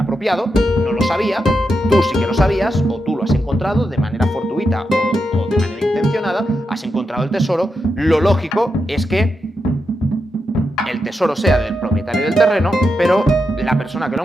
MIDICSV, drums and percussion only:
0, 0, Header, 1, 2, 480
1, 0, Start_track
1, 0, Tempo, 456274
1, 587, Time_signature, 4, 2, 24, 8
1, 7784, Tempo, 451467
1, 14989, End_track
2, 0, Start_track
2, 0, Title_t, "Taiko and cinematic ensemble drums"
2, 5, Note_on_c, 9, 47, 68
2, 93, Note_on_c, 9, 48, 56
2, 110, Note_off_c, 9, 47, 0
2, 198, Note_off_c, 9, 48, 0
2, 338, Note_on_c, 9, 48, 50
2, 443, Note_off_c, 9, 48, 0
2, 481, Note_on_c, 9, 48, 45
2, 576, Note_off_c, 9, 48, 0
2, 576, Note_on_c, 9, 45, 73
2, 576, Note_on_c, 9, 48, 62
2, 588, Note_on_c, 9, 41, 93
2, 681, Note_off_c, 9, 45, 0
2, 681, Note_off_c, 9, 48, 0
2, 694, Note_off_c, 9, 41, 0
2, 716, Note_on_c, 9, 45, 66
2, 811, Note_off_c, 9, 45, 0
2, 811, Note_on_c, 9, 45, 95
2, 814, Note_on_c, 9, 48, 52
2, 916, Note_off_c, 9, 45, 0
2, 919, Note_off_c, 9, 48, 0
2, 958, Note_on_c, 9, 48, 48
2, 1047, Note_on_c, 9, 45, 99
2, 1055, Note_off_c, 9, 48, 0
2, 1055, Note_on_c, 9, 48, 64
2, 1152, Note_off_c, 9, 45, 0
2, 1161, Note_off_c, 9, 48, 0
2, 1307, Note_on_c, 9, 48, 53
2, 1413, Note_off_c, 9, 48, 0
2, 1455, Note_on_c, 9, 48, 51
2, 1538, Note_on_c, 9, 45, 96
2, 1550, Note_on_c, 9, 41, 100
2, 1554, Note_off_c, 9, 48, 0
2, 1554, Note_on_c, 9, 48, 65
2, 1643, Note_off_c, 9, 45, 0
2, 1655, Note_off_c, 9, 41, 0
2, 1659, Note_off_c, 9, 48, 0
2, 1781, Note_on_c, 9, 45, 73
2, 1790, Note_on_c, 9, 48, 48
2, 1886, Note_off_c, 9, 45, 0
2, 1895, Note_off_c, 9, 48, 0
2, 1929, Note_on_c, 9, 45, 68
2, 1942, Note_on_c, 9, 48, 53
2, 2020, Note_off_c, 9, 45, 0
2, 2020, Note_on_c, 9, 45, 95
2, 2036, Note_off_c, 9, 48, 0
2, 2036, Note_on_c, 9, 48, 67
2, 2125, Note_off_c, 9, 45, 0
2, 2141, Note_off_c, 9, 48, 0
2, 2264, Note_on_c, 9, 45, 101
2, 2277, Note_on_c, 9, 48, 55
2, 2369, Note_off_c, 9, 45, 0
2, 2382, Note_off_c, 9, 48, 0
2, 2424, Note_on_c, 9, 48, 58
2, 2504, Note_on_c, 9, 45, 101
2, 2507, Note_on_c, 9, 41, 123
2, 2511, Note_on_c, 9, 47, 101
2, 2514, Note_off_c, 9, 48, 0
2, 2514, Note_on_c, 9, 48, 76
2, 2610, Note_off_c, 9, 45, 0
2, 2612, Note_off_c, 9, 41, 0
2, 2616, Note_off_c, 9, 47, 0
2, 2619, Note_off_c, 9, 48, 0
2, 2754, Note_on_c, 9, 48, 64
2, 2859, Note_off_c, 9, 48, 0
2, 2887, Note_on_c, 9, 45, 94
2, 2890, Note_on_c, 9, 47, 101
2, 2904, Note_on_c, 9, 48, 57
2, 2992, Note_off_c, 9, 45, 0
2, 2995, Note_off_c, 9, 47, 0
2, 2999, Note_off_c, 9, 48, 0
2, 2999, Note_on_c, 9, 48, 74
2, 3104, Note_off_c, 9, 48, 0
2, 3236, Note_on_c, 9, 48, 56
2, 3341, Note_off_c, 9, 48, 0
2, 3385, Note_on_c, 9, 48, 56
2, 3464, Note_on_c, 9, 45, 97
2, 3469, Note_on_c, 9, 41, 103
2, 3469, Note_on_c, 9, 47, 104
2, 3478, Note_off_c, 9, 48, 0
2, 3478, Note_on_c, 9, 48, 71
2, 3569, Note_off_c, 9, 45, 0
2, 3574, Note_off_c, 9, 41, 0
2, 3574, Note_off_c, 9, 47, 0
2, 3583, Note_off_c, 9, 48, 0
2, 3703, Note_on_c, 9, 45, 113
2, 3711, Note_on_c, 9, 47, 90
2, 3718, Note_on_c, 9, 48, 49
2, 3808, Note_off_c, 9, 45, 0
2, 3816, Note_off_c, 9, 47, 0
2, 3823, Note_off_c, 9, 48, 0
2, 3863, Note_on_c, 9, 48, 51
2, 3940, Note_on_c, 9, 45, 90
2, 3948, Note_off_c, 9, 48, 0
2, 3948, Note_on_c, 9, 48, 66
2, 3949, Note_on_c, 9, 47, 90
2, 4045, Note_off_c, 9, 45, 0
2, 4053, Note_off_c, 9, 48, 0
2, 4054, Note_off_c, 9, 47, 0
2, 4183, Note_on_c, 9, 47, 91
2, 4185, Note_on_c, 9, 45, 97
2, 4193, Note_on_c, 9, 48, 48
2, 4289, Note_off_c, 9, 47, 0
2, 4290, Note_off_c, 9, 45, 0
2, 4298, Note_off_c, 9, 48, 0
2, 4337, Note_on_c, 9, 48, 45
2, 4422, Note_on_c, 9, 45, 88
2, 4428, Note_off_c, 9, 48, 0
2, 4428, Note_on_c, 9, 48, 60
2, 4527, Note_off_c, 9, 45, 0
2, 4533, Note_off_c, 9, 48, 0
2, 4661, Note_on_c, 9, 48, 46
2, 4766, Note_off_c, 9, 48, 0
2, 4808, Note_on_c, 9, 48, 49
2, 4901, Note_on_c, 9, 45, 85
2, 4903, Note_off_c, 9, 48, 0
2, 4903, Note_on_c, 9, 48, 60
2, 5007, Note_off_c, 9, 45, 0
2, 5008, Note_off_c, 9, 48, 0
2, 5150, Note_on_c, 9, 48, 47
2, 5256, Note_off_c, 9, 48, 0
2, 5292, Note_on_c, 9, 48, 48
2, 5391, Note_off_c, 9, 48, 0
2, 5391, Note_on_c, 9, 48, 56
2, 5496, Note_off_c, 9, 48, 0
2, 5619, Note_on_c, 9, 45, 94
2, 5626, Note_on_c, 9, 48, 47
2, 5724, Note_off_c, 9, 45, 0
2, 5731, Note_off_c, 9, 48, 0
2, 5767, Note_on_c, 9, 48, 44
2, 5854, Note_on_c, 9, 45, 90
2, 5859, Note_off_c, 9, 48, 0
2, 5859, Note_on_c, 9, 48, 52
2, 5959, Note_off_c, 9, 45, 0
2, 5965, Note_off_c, 9, 48, 0
2, 6245, Note_on_c, 9, 48, 47
2, 6339, Note_off_c, 9, 48, 0
2, 6339, Note_on_c, 9, 48, 55
2, 6347, Note_on_c, 9, 47, 90
2, 6444, Note_off_c, 9, 48, 0
2, 6452, Note_off_c, 9, 47, 0
2, 6581, Note_on_c, 9, 48, 48
2, 6686, Note_off_c, 9, 48, 0
2, 6726, Note_on_c, 9, 48, 47
2, 6821, Note_off_c, 9, 48, 0
2, 6821, Note_on_c, 9, 48, 64
2, 6830, Note_on_c, 9, 47, 81
2, 6927, Note_off_c, 9, 48, 0
2, 6935, Note_off_c, 9, 47, 0
2, 7062, Note_on_c, 9, 48, 50
2, 7167, Note_off_c, 9, 48, 0
2, 7205, Note_on_c, 9, 48, 50
2, 7301, Note_off_c, 9, 48, 0
2, 7301, Note_on_c, 9, 48, 64
2, 7406, Note_off_c, 9, 48, 0
2, 7541, Note_on_c, 9, 48, 46
2, 7544, Note_on_c, 9, 47, 91
2, 7647, Note_off_c, 9, 48, 0
2, 7649, Note_off_c, 9, 47, 0
2, 7690, Note_on_c, 9, 48, 48
2, 7779, Note_off_c, 9, 48, 0
2, 7779, Note_on_c, 9, 48, 58
2, 7790, Note_on_c, 9, 47, 90
2, 7886, Note_off_c, 9, 48, 0
2, 7897, Note_off_c, 9, 47, 0
2, 8027, Note_on_c, 9, 48, 41
2, 8134, Note_off_c, 9, 48, 0
2, 8168, Note_on_c, 9, 48, 46
2, 8258, Note_off_c, 9, 48, 0
2, 8258, Note_on_c, 9, 45, 69
2, 8258, Note_on_c, 9, 48, 62
2, 8365, Note_off_c, 9, 45, 0
2, 8365, Note_off_c, 9, 48, 0
2, 8398, Note_on_c, 9, 45, 64
2, 8500, Note_off_c, 9, 45, 0
2, 8500, Note_on_c, 9, 45, 60
2, 8503, Note_on_c, 9, 48, 50
2, 8606, Note_off_c, 9, 45, 0
2, 8609, Note_off_c, 9, 48, 0
2, 8640, Note_on_c, 9, 45, 61
2, 8641, Note_on_c, 9, 48, 51
2, 8732, Note_off_c, 9, 45, 0
2, 8732, Note_on_c, 9, 45, 89
2, 8741, Note_off_c, 9, 48, 0
2, 8741, Note_on_c, 9, 48, 64
2, 8839, Note_off_c, 9, 45, 0
2, 8847, Note_off_c, 9, 48, 0
2, 8970, Note_on_c, 9, 37, 68
2, 8988, Note_on_c, 9, 48, 49
2, 9076, Note_off_c, 9, 37, 0
2, 9094, Note_off_c, 9, 48, 0
2, 9129, Note_on_c, 9, 48, 54
2, 9215, Note_on_c, 9, 45, 98
2, 9224, Note_off_c, 9, 48, 0
2, 9224, Note_on_c, 9, 48, 66
2, 9321, Note_off_c, 9, 45, 0
2, 9330, Note_off_c, 9, 48, 0
2, 9455, Note_on_c, 9, 45, 76
2, 9459, Note_on_c, 9, 48, 52
2, 9562, Note_off_c, 9, 45, 0
2, 9566, Note_off_c, 9, 48, 0
2, 9598, Note_on_c, 9, 45, 71
2, 9605, Note_on_c, 9, 48, 49
2, 9700, Note_off_c, 9, 48, 0
2, 9700, Note_on_c, 9, 48, 62
2, 9701, Note_off_c, 9, 45, 0
2, 9701, Note_on_c, 9, 45, 90
2, 9807, Note_off_c, 9, 45, 0
2, 9807, Note_off_c, 9, 48, 0
2, 9945, Note_on_c, 9, 48, 44
2, 10051, Note_off_c, 9, 48, 0
2, 10089, Note_on_c, 9, 48, 49
2, 10176, Note_on_c, 9, 45, 95
2, 10180, Note_off_c, 9, 48, 0
2, 10180, Note_on_c, 9, 48, 67
2, 10201, Note_on_c, 9, 47, 97
2, 10283, Note_off_c, 9, 45, 0
2, 10286, Note_off_c, 9, 48, 0
2, 10308, Note_off_c, 9, 47, 0
2, 10426, Note_on_c, 9, 48, 58
2, 10533, Note_off_c, 9, 48, 0
2, 10562, Note_on_c, 9, 45, 62
2, 10575, Note_on_c, 9, 48, 55
2, 10582, Note_on_c, 9, 47, 64
2, 10668, Note_off_c, 9, 45, 0
2, 10671, Note_off_c, 9, 48, 0
2, 10671, Note_on_c, 9, 48, 70
2, 10688, Note_off_c, 9, 47, 0
2, 10777, Note_off_c, 9, 48, 0
2, 10910, Note_on_c, 9, 48, 55
2, 11016, Note_off_c, 9, 48, 0
2, 11060, Note_on_c, 9, 48, 56
2, 11139, Note_on_c, 9, 45, 100
2, 11160, Note_on_c, 9, 47, 103
2, 11161, Note_off_c, 9, 48, 0
2, 11161, Note_on_c, 9, 48, 73
2, 11245, Note_off_c, 9, 45, 0
2, 11266, Note_off_c, 9, 47, 0
2, 11267, Note_off_c, 9, 48, 0
2, 11383, Note_on_c, 9, 37, 76
2, 11393, Note_off_c, 9, 37, 0
2, 11393, Note_on_c, 9, 37, 67
2, 11402, Note_on_c, 9, 48, 48
2, 11499, Note_off_c, 9, 37, 0
2, 11508, Note_off_c, 9, 48, 0
2, 11543, Note_on_c, 9, 48, 51
2, 11636, Note_off_c, 9, 48, 0
2, 11636, Note_on_c, 9, 48, 62
2, 11743, Note_off_c, 9, 48, 0
2, 11873, Note_on_c, 9, 48, 44
2, 11979, Note_off_c, 9, 48, 0
2, 12013, Note_on_c, 9, 48, 50
2, 12105, Note_off_c, 9, 48, 0
2, 12105, Note_on_c, 9, 45, 98
2, 12105, Note_on_c, 9, 48, 63
2, 12117, Note_on_c, 9, 41, 88
2, 12211, Note_off_c, 9, 45, 0
2, 12212, Note_off_c, 9, 48, 0
2, 12223, Note_off_c, 9, 41, 0
2, 12352, Note_on_c, 9, 48, 55
2, 12459, Note_off_c, 9, 48, 0
2, 12488, Note_on_c, 9, 48, 55
2, 12579, Note_off_c, 9, 48, 0
2, 12579, Note_on_c, 9, 48, 72
2, 12584, Note_on_c, 9, 45, 91
2, 12685, Note_off_c, 9, 48, 0
2, 12690, Note_off_c, 9, 45, 0
2, 12822, Note_on_c, 9, 48, 55
2, 12928, Note_off_c, 9, 48, 0
2, 12969, Note_on_c, 9, 48, 57
2, 13062, Note_off_c, 9, 48, 0
2, 13062, Note_on_c, 9, 48, 69
2, 13168, Note_off_c, 9, 48, 0
2, 13304, Note_on_c, 9, 48, 50
2, 13308, Note_on_c, 9, 45, 107
2, 13410, Note_off_c, 9, 48, 0
2, 13414, Note_off_c, 9, 45, 0
2, 13446, Note_on_c, 9, 48, 53
2, 13543, Note_off_c, 9, 48, 0
2, 13543, Note_on_c, 9, 45, 94
2, 13543, Note_on_c, 9, 48, 69
2, 13649, Note_off_c, 9, 48, 0
2, 13650, Note_off_c, 9, 45, 0
2, 13782, Note_on_c, 9, 48, 48
2, 13888, Note_off_c, 9, 48, 0
2, 13923, Note_on_c, 9, 48, 54
2, 14017, Note_off_c, 9, 48, 0
2, 14017, Note_on_c, 9, 48, 71
2, 14023, Note_on_c, 9, 41, 104
2, 14023, Note_on_c, 9, 47, 105
2, 14123, Note_off_c, 9, 48, 0
2, 14129, Note_off_c, 9, 41, 0
2, 14130, Note_off_c, 9, 47, 0
2, 14257, Note_on_c, 9, 48, 58
2, 14259, Note_on_c, 9, 41, 72
2, 14363, Note_off_c, 9, 48, 0
2, 14365, Note_off_c, 9, 41, 0
2, 14397, Note_on_c, 9, 48, 59
2, 14497, Note_off_c, 9, 48, 0
2, 14497, Note_on_c, 9, 48, 77
2, 14498, Note_on_c, 9, 47, 95
2, 14604, Note_off_c, 9, 47, 0
2, 14604, Note_off_c, 9, 48, 0
2, 14736, Note_on_c, 9, 48, 56
2, 14843, Note_off_c, 9, 48, 0
2, 14875, Note_on_c, 9, 48, 59
2, 14982, Note_off_c, 9, 48, 0
2, 14989, End_track
0, 0, End_of_file